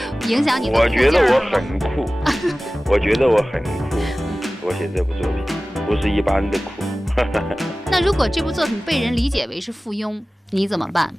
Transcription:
Already playing: G3 B3 D4 E4 G4 B4
0.11 A1 G3 B3 D4 A4
0.23 A2, snare, clap, closed hi-hat
0.37 A2, muted clean electric guitar stroke
0.49 G3 B3 D4 A4, open hi-hat
0.64 A1, muted clean electric guitar stroke
0.75 B1 D4 E4 G4 B4, muted clean electric guitar stroke, kick, closed hi-hat
0.90 G3 B3 D4 A4
1.01 A1 G3 B3 D4 B4, kick, closed hi-hat
1.16 muted clean electric guitar stroke
1.28 A2, muted clean electric guitar stroke, snare, clap, closed hi-hat
1.43 muted clean electric guitar stroke
1.54 A1 G3 B3 D4 A4, closed hi-hat
1.69 C#2, muted clean electric guitar stroke, kick
1.80 D2 F#3 C#4 E4 F#4 A4, kick, closed hi-hat
2.07 F#3 C#4 E4 A4, kick, closed hi-hat
2.22 D2 F#3 C#4 E4 A4
2.33 D3, snare, clap, closed hi-hat
2.48 D3, muted clean electric guitar stroke
2.59 F#3 C#4 E4 A4, open hi-hat
2.74 D2, muted clean electric guitar stroke
2.85 C#4 E4 F#4 A4, muted clean electric guitar stroke, kick, closed hi-hat, high tom
3.01 E2 F#3 C#4 E4 A4
3.12 D2 F#3 C#4 E4 B4, closed hi-hat, mid tom
3.27 E2, muted clean electric guitar stroke
3.38 B4 D5, muted clean electric guitar stroke, closed hi-hat, mid tom
3.53 B1 B4, muted clean electric guitar stroke, mid tom
3.64 C#2 F#3 C#4 E4 F#4 A4, floor tom, open hi-hat
3.79 D2 D4 F#4, muted clean electric guitar stroke, floor tom
3.91 E2 G3 D4 F#4 G4 B4, kick, closed hi-hat, crash
4.17 E2 G3 D4 F#4 B4, closed hi-hat
4.32 G3 D4 F#4 B4
4.44 snare, clap, closed hi-hat
4.58 muted clean electric guitar stroke
4.70 G2 G3 D4 F#4 B4, open hi-hat
4.85 muted clean electric guitar stroke
4.96 muted clean electric guitar stroke, kick, closed hi-hat
5.11 G3 D4 F#4 B4
5.22 E2 G3 D4 F#4 G4 B4 C#5, kick, closed hi-hat
5.37 muted clean electric guitar stroke
5.49 E3, muted clean electric guitar stroke, snare, clap, closed hi-hat
5.64 muted clean electric guitar stroke
5.75 E2 A3 D4 E4 G4 B4, closed hi-hat
5.90 D2, muted clean electric guitar stroke, kick
6.01 E2 A3 D4 G4 B4, kick, closed hi-hat
6.28 E2 A3 D4 G4 B4, kick, closed hi-hat
6.42 A3 D4 G4 B4
6.54 snare, clap, closed hi-hat
6.69 muted clean electric guitar stroke
6.80 G2 A3 D4 G4 B4, open hi-hat
6.95 muted clean electric guitar stroke
7.07 muted clean electric guitar stroke, kick, closed hi-hat
7.21 A3 D4 G4 B4
7.33 E2 A3 D4 E4 G4 B4 C#5 A5, closed hi-hat
7.48 muted clean electric guitar stroke
7.60 E3 E5, muted clean electric guitar stroke, snare, clap, closed hi-hat
7.74 muted clean electric guitar stroke
7.86 D2 A3 C#4 E4 F#4 A4 C#5, closed hi-hat
8.01 C#2, muted clean electric guitar stroke, kick
8.12 D2 A3 E4 F#4 C#5, kick, closed hi-hat
8.38 D2 A3 E4 F#4 C#5, closed hi-hat
8.53 A3 E4 F#4 C#5
8.65 snare, clap, closed hi-hat
8.80 muted clean electric guitar stroke
8.91 E2 A3 E4 F#4 C#5, open hi-hat
9.06 muted clean electric guitar stroke
9.18 muted clean electric guitar stroke, kick, closed hi-hat
9.32 A3 E4 F#4 C#5

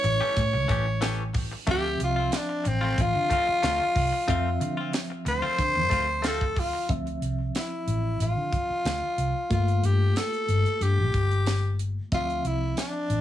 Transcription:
Already playing: G3 C#4 E4 C#5
0.04 A1, muted clean electric guitar stroke, closed hi-hat
0.21 E3 A3 C#4 G4
0.37 A2, kick, closed hi-hat
0.53 C#2, muted clean electric guitar stroke
0.68 A1 E3 A3 C#4 G4, kick, closed hi-hat
0.86 muted clean electric guitar stroke
1.01 E3 A3 C#4 G4, snare, closed hi-hat
1.34 muted clean electric guitar stroke, kick, open hi-hat
1.52 muted clean electric guitar stroke
1.67 D2 F3 A3 C4 F4 E5, kick, closed hi-hat
1.71 G4
1.99 C2, muted clean electric guitar stroke, closed hi-hat
2.04 F4
2.16 C4 F4
2.32 muted clean electric guitar stroke, snare, closed hi-hat
2.36 D4
2.49 muted clean electric guitar stroke
2.64 A1, muted clean electric guitar stroke, closed hi-hat
2.68 C4
2.81 A3 C4 F4
2.98 A1 F4, kick, closed hi-hat
3.14 D3, muted clean electric guitar stroke
3.30 A3 C4 F4, kick, closed hi-hat
3.48 muted clean electric guitar stroke, muted fingered electric bass stroke
3.63 D2 A3 C4 F4, snare, closed hi-hat
3.95 C2, muted clean electric guitar stroke, kick, open hi-hat
4.13 muted clean electric guitar stroke
4.28 F2 F3 A3 C4 F4 E5, kick, closed hi-hat
4.61 D3, muted clean electric guitar stroke, closed hi-hat
4.77 C4 F4
4.93 muted clean electric guitar stroke, snare, closed hi-hat
5.10 muted clean electric guitar stroke
5.25 D2 C5, muted clean electric guitar stroke, closed hi-hat
5.42 A3 C4 F4
5.58 D3, kick, closed hi-hat
5.75 F2, muted clean electric guitar stroke
5.90 D2 A3 C4 F4, kick, closed hi-hat
6.08 muted clean electric guitar stroke
6.22 A3 C4 F4, snare, closed hi-hat
6.27 A4
6.41 kick
6.56 F4, muted clean electric guitar stroke, kick, open hi-hat
6.73 muted clean electric guitar stroke
6.89 D2 F3 C4 E5, kick, closed hi-hat
7.07 closed hi-hat
7.22 C2, closed hi-hat
7.55 E4, snare, closed hi-hat
7.87 A1, closed hi-hat
8.20 A1 F4, closed hi-hat
8.37 D3
8.53 kick, closed hi-hat
8.70 muted fingered electric bass stroke
8.85 D2, snare, closed hi-hat
9.18 C2, closed hi-hat
9.50 G1 A3 A#3 F4, kick, closed hi-hat
9.68 closed hi-hat
9.83 G2 G4, closed hi-hat
10.16 A4, snare, closed hi-hat
10.33 closed hi-hat
10.48 G1, closed hi-hat
10.66 closed hi-hat
10.80 G2 G4, closed hi-hat
10.98 A#1
11.14 G1, kick, closed hi-hat
11.31 closed hi-hat
11.46 snare, closed hi-hat
11.79 closed hi-hat
12.12 D2 F3 C4 F4 E5, kick, closed hi-hat
12.30 closed hi-hat
12.44 C2 E4, closed hi-hat
12.77 D4, snare, closed hi-hat
13.09 A1, closed hi-hat

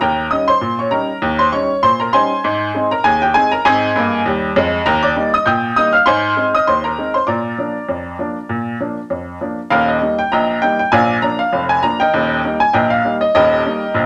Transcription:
0.01 D#2 A#4 G5 A#5
0.31 G3 C#4 D#4 D#5 D#6
0.48 C5 C6
0.61 A#2
0.79 C#5 C#6
0.91 G3 C#4 D#4 A#4 A#5
1.22 D#2
1.39 C5 C6
1.52 G3 C#4 D#4 C#5 C#6
1.83 A#2 C5 C6
2.00 A#4 A#5
2.13 G3 C#4 D#4 C5 G#5 C6
2.44 G#2
2.75 G#3 C4 D#4
2.91 A#4 A#5
3.04 D#2 G#4 G#5
3.22 G4 G5
3.34 G#3 C4 D#4 G#4 G#5
3.52 A#4 A#5
3.65 G#2 C4 G#4 D#5 G#5
3.96 G2 A#3
4.26 D#2 G3
4.56 F2 G#3
4.86 D#2 A#4 A#5
5.03 D5 D6
5.16 G3 A#3 D#4
5.34 D#5 D#6
5.46 A#2 G5 D#6 G6
5.76 G3 A#3 D#4 D#5 D#6
5.93 F5 F6
6.06 G#2 C5 G#5 C6
6.37 G#3 C4 D#4
6.55 D#5 D#6
6.67 D#2 C5 C6
6.84 A#4 A#5
6.98 G#3 C4 D#4
7.14 C5 C6
7.27 A#2 D5 A#5 D6
7.58 F3 A#3 D4
7.89 F2
8.19 F3 A#3 D4
8.49 A#2
8.80 F3 A#3 D4
9.10 F2
9.41 F3 A#3 D4
9.70 D#1 D#2 A#4 F5
9.88 D#5
10.01 G3 A#3 D#4
10.19 G5
10.32 A#1 A#2 D#5 G5 A#5
10.62 G3 A#3 D#4 G5
10.79 G5
10.92 A#1 A#2 D5 F5 G#5
11.22 F3 A#3 D4 A#5
11.39 F5
11.53 F1 F2
11.69 G#5
11.83 F3 A#3 D4 A#5
12.00 A#4 D#5 G5
12.14 D#1 D#2
12.45 G3 A#3 D#4
12.60 G#5
12.73 A#1 A#2 A#4 D#5 G5
12.90 F5
13.04 G3 A#3 D#4
13.21 D#5
13.35 D#1 D#2 G4 A#4 D#5
13.66 G3 A#3 D#4
13.94 A#1 A#2

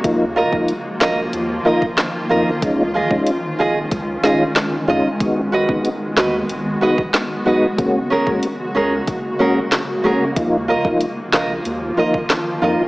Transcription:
0.04 D#2 D#3 F3 A#3 D#4 F4, kick, closed hi-hat
0.36 F4 A#4 D#5
0.52 D#2 F3 A#3 D#4 F4, kick
0.68 closed hi-hat
1.00 A#1 F4 A#4 D#5, snare, clap
1.33 D#2, closed hi-hat
1.65 F3 A#3 D#4 F4 A#4 D#5
1.82 kick
1.98 snare, clap, closed hi-hat
2.29 F2 F3 A#3 D#4 F4 A#4 D#5
2.62 C#2 G#3 C#4 D#4 F4, kick, closed hi-hat
2.94 F4 G#4 D#5
3.11 C#2 G#3 C#4 D#4 F4, kick
3.27 closed hi-hat
3.59 G#1 F4 G#4 D#5
3.91 C#2, kick, closed hi-hat
4.23 G#3 C#4 D#4 F4 G#4 D#5, snare
4.56 snare, clap, closed hi-hat
4.88 F2 G#3 C#4 D#4 F4 G#4 D#5
5.20 G#1 G#3 B3 D#4 F#4, kick, closed hi-hat
5.52 F#4 B4 D#5
5.68 G#1 G#3 B3 D#4 F#4, kick
5.85 closed hi-hat
6.17 D#2 F#4 B4 D#5, snare, clap
6.49 G#1, closed hi-hat
6.81 G#3 B3 D#4 F#4 B4 D#5
6.98 kick
7.14 snare, clap, closed hi-hat
7.46 B1 G#3 B3 D#4 F#4 B4 D#5
7.78 F#1 C#3 G#3 A#3 C#4 F#4, kick, closed hi-hat
8.10 C#4 G#4 A#4
8.26 F#1 G#3 A#3 C#4 F#4, kick
8.43 closed hi-hat
8.75 C#2 C#4 G#4 A#4
9.07 F#1, kick, closed hi-hat
9.39 G#3 A#3 C#4 F#4 G#4 A#4
9.72 snare, clap, closed hi-hat
10.04 A#1 G#3 A#3 C#4 F#4 G#4 A#4
10.36 D#2 D#3 F3 A#3 D#4 F4, kick, closed hi-hat
10.68 F4 A#4 D#5
10.85 D#2 F3 A#3 D#4 F4, kick
11.01 closed hi-hat
11.33 A#1 F4 A#4 D#5, snare, clap
11.65 D#2, closed hi-hat
11.97 F3 A#3 D#4 F4 A#4 D#5
12.14 kick
12.30 snare, clap, closed hi-hat
12.62 F2 F3 A#3 D#4 F4 A#4 D#5

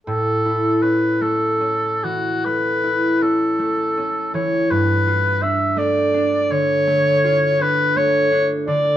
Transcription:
0.06 A2 A4
0.46 E4
0.82 C#4 B4
1.21 A3 A4
1.61 C#4
2.04 E3 F#4
2.45 A3 B4
2.84 E4
3.22 C#4 A4
3.59 A3
3.97 C#4
4.34 E3 C#5
4.70 G2 B4
5.07 F4
5.42 D4 E5
5.76 A3 D5
6.14 D4
6.51 D3 C#5
6.87 A3
7.24 F4
7.59 D4 B4
7.96 A3 C#5
8.32 D4
8.67 D3 D5

